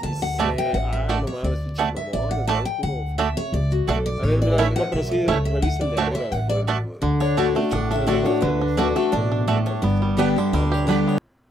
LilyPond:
<<
  \new Staff \with { instrumentName = "Steel-string acoustic guitar" } { \time 4/4 \key d \major \tempo 4 = 172 r1 | r1 | r1 | r1 |
r1 | r8 cis''4 d''8 fis''8 e''8 d''8 cis''8 | b'4. a'8 d''4 r8 cis''8 | d''4 g''8 e''8 d''8 cis''8 d''8 cis''8 | }
  \new Staff \with { instrumentName = "Mandolin" } { \time 4/4 \key d \major r4 <a fis' d'' a''>16 r4. r16 <a fis' d'' a''>16 r8. | r4 <a fis' d'' a''>16 r4. r16 <a fis' d'' a''>16 r8. | r4 <a fis' d'' a''>16 r4. r16 <a fis' d'' a''>16 r8. | r4 <a e' cis'' a''>16 r4. r16 <a e' cis'' a''>16 r8. |
r4 <a fis' d'' a''>16 r4. r16 <a fis' d'' a''>16 r8. | r4 <a fis' d'' a''>16 r4. r16 <a fis' d'' a''>16 r8. | r4 <a fis' d'' a''>16 r4. r16 <a fis' d'' a''>16 r8. | r4 <b g' d'' g''>16 r4. r16 <b g' d'' g''>16 r8. | }
  \new Staff \with { instrumentName = "Steel-string acoustic guitar" } { \time 4/4 \key d \major << { a''8 fis''8 e''8 g''8 fis''8 e''8 d''8 cis''8 | d''4 r8 e''8 d''8 fis''8 a''8 g''8 | fis''4 e''8 cis''8 d''8 fis'8 a'8 d''8 | cis''8 d''8 e''8 fis''8 e''8 a'8 cis''8 e''8 |
fis''8 d''8 cis''8 e''8 fis''8 d''8 r4 | r4 <d a d' fis'>8 <d' fis'>8 r4 <d a d' fis'>8 <d' fis'>8 | r4 <d a d' fis'>8 <d' fis'>8 r2 | r4 <d g b g'>8 <b g'>8 r4 <d g b g'>4 | } \\ { r1 | r1 | r1 | r1 |
r1 | d2 a,2 | d2 b,4 a,4 | g,2 d2 | } >> }
  \new Staff \with { instrumentName = "Five-string banjo" } { \time 4/4 \key d \major r4 <a d'>8 r4. <a d'>8 r8 | r4 <a d'>8 r4. <a d'>8 r8 | r4 <a d'>8 r4. <a d'>8 r8 | r4 <a cis' e'>8 r4. <a cis' e'>8 r8 |
r4 <a d'>8 r4. <a d'>8 r8 | d8 d'8 d'8 a8 d'8 d'8 a8 d'8 | d8 d'8 d'8 a8 d'8 d'8 a8 d'8 | b8 g8 d'8 d8 g8 g'8 d'8 b8 | }
  \new Staff \with { instrumentName = "Upright bass" } { \clef bass \time 4/4 \key d \major d,2 a,,2 | d,2 a,,2 | d,2 cis,4 b,,4 | a,,2 b,,4 cis,4 |
d,2 a,,2 | d,2 a,,2 | d,2 a,,2 | g,,2 d,2 | }
>>